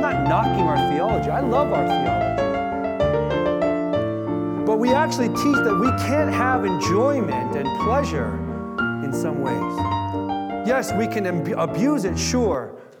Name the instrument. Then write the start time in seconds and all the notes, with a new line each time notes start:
grand piano
Already playing: E5
0.11 C2 F5
0.26 A5
0.43 F3 C4 A4 G5
0.59 A5
0.76 F3 C4 A4 G5
1.09 D2 F5
1.42 F3 D4 A4
1.55 E5
1.74 F3 D4 A4 F5
1.90 G5
2.06 A1 F5
2.21 E5
2.38 G3 C#4 A4 C#5
2.54 F5
2.72 G3 C#4 A4
2.84 E5
3.00 D2 D5
3.13 A#4
3.30 F3 D4 A4 C5
3.46 D5
3.62 F3 D4 A4 E5
3.93 A2 D5
4.27 F3 D4 A4
4.57 F3 D4 A4
4.87 A#2 A#5
5.20 F3 D4 A#4
5.35 D6
5.54 F3 D4 A#4 F6
5.69 D6
5.85 G2 E6
6.18 G3 D4 A#4
6.34 D6
6.53 G3 D4 A#4
6.67 A#5
6.83 A2 C#6
7.17 G3 A#3 A#4
7.31 A5
7.50 G3 A#3 A#4
7.65 A#5
7.80 E2 C#6
8.14 G3 A#3 A#4
8.48 G3 A#3 A#4
8.78 A#2 F6
9.12 F3 D4 A#4
9.46 F3 D4 A#4 A#5
9.61 C6
9.78 G2 A#5
9.85 C6
9.91 A#5
10.13 G3 D4 A#4
10.29 G5
10.50 G3 D4 A#4 F5
10.69 E5
10.88 A2 F5
11.30 E3 C#4 A4
11.68 E3 C#4 A4 E5
12.07 E2
12.45 E3 C#4 A4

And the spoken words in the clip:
not knocking our theology, I love our theology. But we actually teach that we can't have enjoyment and pleasure in some ways. Yes, we can abuse it, sure.